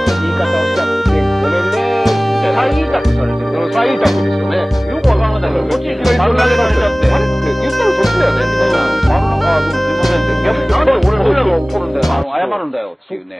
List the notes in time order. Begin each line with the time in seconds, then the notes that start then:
Already playing: A#3 D4 G4 A#4
0.06 F#2, snare, closed hi-hat
0.10 A#4
0.44 C5
0.73 A#4, snare, closed hi-hat
1.05 G2 D4 G4 A#4, kick, closed hi-hat
1.09 D5
1.44 A#4
1.72 closed hi-hat
1.77 G4
2.05 A2, snare, closed hi-hat
2.71 kick, closed hi-hat
3.04 A#2, kick, closed hi-hat
3.72 closed hi-hat
4.05 G2, snare, closed hi-hat
4.71 kick, snare, closed hi-hat
5.04 C2 G3 C4 D#4 C5, kick, closed hi-hat
5.70 closed hi-hat
6.04 D#2, snare, closed hi-hat
6.38 C5
6.70 C5, kick, closed hi-hat
7.03 C2, kick, closed hi-hat
7.08 C5
7.42 C5
7.69 C5, closed hi-hat
8.03 A1 A#4, snare, closed hi-hat
8.40 C5
8.70 A#4, closed hi-hat
9.03 G1 G3 C4 D#4, kick, closed hi-hat
9.08 G4
9.41 A#4
9.70 C5, closed hi-hat
10.03 A#1, snare, closed hi-hat
10.69 kick, snare, closed hi-hat
11.03 C2, kick, closed hi-hat
11.69 closed hi-hat
12.02 D#2, snare, closed hi-hat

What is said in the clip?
言い方をしちゃってごめんね、みたいな再。委託されてるわけうん再委託ですよね。よくわからない。ん。だけどこっちにいきなり丸投げされちゃって。あれって言ったのそっちだよねみたいな。うん、丸の、あ、どうもすいませんって。逆になんで俺俺らが 怒るんだよ、あの、謝るんだよっていうね。